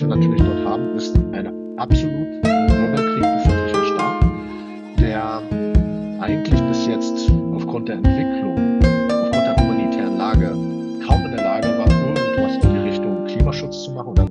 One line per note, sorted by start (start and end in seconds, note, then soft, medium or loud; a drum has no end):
0.00 0.14 D3 medium
0.00 0.36 A#3 medium
0.00 0.40 C4 medium
0.00 0.40 E4 medium
0.15 0.39 E3 medium
0.38 1.10 F2 medium
0.38 2.42 A3 medium
0.38 1.90 D#4 medium
0.38 3.43 F4 medium
0.38 kick medium
1.15 1.87 F3 medium
1.15 kick medium
1.90 2.63 C3 medium
1.90 3.19 D#4 medium
1.90 kick medium
2.43 3.42 A3 medium
2.43 2.69 F5 medium
2.68 3.40 F3 medium
2.68 2.94 C5 medium
2.68 kick medium
2.97 3.20 A4 medium
3.21 3.42 D#4 medium
3.21 3.46 F5 medium
3.45 4.17 F2 medium
3.45 5.50 G#3 medium
3.45 4.97 D#4 medium
3.45 6.49 G#4 medium
3.45 kick medium
3.49 3.72 C5 medium
3.74 3.97 G4 medium
3.99 6.23 F4 medium
4.22 4.93 F3 medium
4.22 kick medium
4.98 5.70 C3 medium
4.98 6.27 D#4 medium
4.98 kick medium
5.51 6.49 G#3 medium
5.75 6.47 F3 medium
5.75 kick medium
6.28 6.49 D#4 medium
6.51 7.23 C3 medium
6.51 8.56 A#3 medium
6.51 8.04 C4 medium
6.51 9.58 E4 medium
6.51 kick medium
7.28 8.00 E3 medium
7.28 kick medium
8.03 8.76 G2 medium
8.03 9.31 C4 medium
8.03 kick medium
8.57 9.55 A#3 medium
8.81 9.52 E3 medium
8.81 9.07 C5 medium
8.81 kick medium
9.09 9.33 D5 medium
9.32 9.54 C4 medium
9.32 9.57 E5 medium
9.57 10.29 C3 medium
9.57 11.62 A#3 medium
9.57 11.09 C4 medium
9.57 12.64 E4 medium
9.57 11.07 G5 medium
9.57 kick medium
10.34 11.06 E3 medium
10.34 kick medium
11.10 11.82 G2 medium
11.10 12.36 C4 medium
11.10 11.36 G5 medium
11.10 kick medium
11.38 11.62 E5 medium
11.63 12.61 A#3 medium
11.63 11.87 D5 medium
11.86 12.58 E3 medium
11.86 12.13 C5 medium
11.86 kick medium
12.16 12.64 C5 medium
12.37 12.60 C4 medium
12.62 13.35 G2 medium
12.62 14.27 G3 medium
12.62 14.16 D4 medium
12.62 14.27 F4 medium
12.62 kick medium
13.40 14.12 D3 medium
13.40 kick medium
14.16 14.27 G2 medium
14.16 14.27 D4 medium
14.16 kick medium